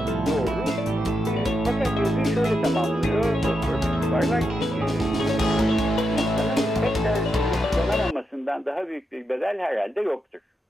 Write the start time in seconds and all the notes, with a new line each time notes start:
Already playing: C2 A2 B3 E4
0.07 F3 A4, closed hi-hat
0.26 A4, snare, closed hi-hat
0.38 G4
0.47 A1 E4 A4, kick, closed hi-hat
0.66 A2 C5, snare, closed hi-hat
0.78 D5
0.86 A1 G4, closed hi-hat
0.97 C5
1.05 A1 A2 A4, kick, closed hi-hat
1.25 B3 A4, closed hi-hat
1.36 D5
1.45 A1 A2 C#5, kick, closed hi-hat
1.65 A1 C#4 E5, kick, snare, closed hi-hat
1.76 C#5
1.85 A1 G#4, kick, closed hi-hat
1.97 E5
2.04 E3 A4, snare, closed hi-hat
2.25 A4, snare, closed hi-hat
2.36 F#4
2.44 E4 G#4, snare, closed hi-hat
2.63 E2 B4, snare, closed hi-hat
2.75 C#5
2.84 G#4, closed hi-hat
2.94 B4
3.03 A1 A2 G#4, kick, closed hi-hat
3.23 A1 C#4 G#4, kick, snare, closed hi-hat
3.35 C#5
3.42 A1 A2 E3 C#4 E4 G#4 C#5, kick, closed hi-hat
3.62 C#2 C#4 E5, kick, snare, closed hi-hat
3.74 C#5
3.82 E2 G#4, kick, closed hi-hat
3.93 E5
4.01 E3 A4, closed hi-hat
4.22 A4, snare, closed hi-hat
4.32 F#4
4.41 A1 C#4 G#4, kick, closed hi-hat
4.50 E4
4.60 E2 B4, snare
4.71 C#5
4.81 A1 G#4
4.87 snare
4.91 B4
4.99 F#1 A2 G#4, kick, snare
5.13 snare
5.20 G#1 C#4 G#4
5.26 C#5, snare
5.39 A1 A2 E3 A3 C#4 E4 G#4, kick, crash
5.59 A2 A4, kick, ride
5.69 C#5
5.78 A1, kick, snare, ride
5.88 A4
5.98 A2 E3 A3 C#4 E4 B4, ride
6.17 C#5, snare, ride
6.27 E5
6.37 C#5, snare, ride
6.56 G#4, snare, ride
6.67 A4
6.75 A1, kick, ride
6.86 C#5
6.95 A1 A4, kick, snare, ride
7.15 A4, ride
7.26 D5
7.33 B1 B2 G3 B3 D4 A4, kick, ride
7.53 B1 B4, kick, snare, ride
7.64 D5
7.72 B1, kick, snare, ride
7.83 B4
7.91 B2 G3 B3 D4 C#5, ride